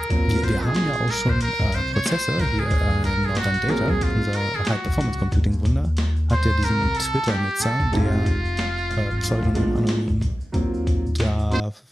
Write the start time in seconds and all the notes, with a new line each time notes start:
0.00 A#4
0.09 D#2 F#3 A#3 C4 F4, kick, closed hi-hat, shaker
0.30 high conga, shaker
0.42 C5, kick, closed hi-hat, low conga, shaker
0.62 A#1 G#4, shaker
0.74 snare, closed hi-hat, shaker
0.93 closed hi-hat, shaker
1.08 A#4, snare, closed hi-hat, low conga, shaker
1.27 C5, kick, high conga, shaker
1.41 A#4, closed hi-hat, shaker
1.60 kick, shaker
1.72 C2 C5, closed hi-hat, shaker
1.93 C#5, high conga, shaker
2.04 C5, snare, closed hi-hat, shaker
2.25 shaker
2.38 C#2 A#4, kick, closed hi-hat, low conga, shaker
2.57 G#4, shaker
2.70 D#2, kick, closed hi-hat, shaker
2.90 high conga, shaker
3.03 A#4, kick, closed hi-hat, low conga, shaker
3.23 A#1 G#4, shaker
3.35 F#4, snare, closed hi-hat, shaker
3.54 closed hi-hat, shaker
3.68 F#3 A#3 C4 G#4 A#4, closed hi-hat, low conga, shaker
3.88 G#4, kick, high conga, shaker
4.01 F4, kick, closed hi-hat, shaker
4.21 shaker
4.33 A#4, closed hi-hat, shaker
4.54 G#4, high conga, shaker
4.65 F#4, snare, closed hi-hat, shaker
4.86 kick, shaker
4.99 C#2, closed hi-hat, low conga, shaker
5.19 shaker
5.31 D#2, kick, closed hi-hat, shaker
5.51 shaker
5.64 kick, closed hi-hat, high conga, shaker
5.84 shaker
5.97 snare, closed hi-hat, shaker
6.16 shaker
6.30 C5 C6, snare, closed hi-hat, low conga, shaker
6.50 high conga, shaker
6.63 C2 A#4 A#5, closed hi-hat, shaker
6.82 kick, shaker
6.95 A4 A5, closed hi-hat, shaker
7.15 high conga, shaker
7.26 G4 G5, snare, closed hi-hat, shaker
7.47 shaker
7.60 A4 A5, closed hi-hat, low conga, shaker
7.80 kick, shaker
7.92 F1 G#3 C4 D#4 F4 G4 F5, kick, closed hi-hat, shaker
8.12 shaker
8.25 kick, closed hi-hat, high conga, shaker
8.45 shaker
8.57 snare, closed hi-hat, shaker
8.78 shaker
8.91 closed hi-hat, low conga, shaker
9.11 G#1, high conga, shaker
9.23 A#1, closed hi-hat, shaker
9.43 kick, shaker
9.54 G#3 B3 D4 F4, kick, closed hi-hat, shaker
9.76 high conga, shaker
9.87 snare, closed hi-hat, shaker
10.08 kick, shaker
10.21 kick, closed hi-hat, low conga, shaker
10.40 shaker
10.52 D#2 F#3 A#3 C4 F4, kick, closed hi-hat, shaker
10.74 shaker
10.86 kick, closed hi-hat, high conga, shaker
11.06 shaker
11.18 snare, closed hi-hat, shaker
11.39 shaker
11.50 F#3 A#3 C4 F4 C5 C6, snare, closed hi-hat, low conga, shaker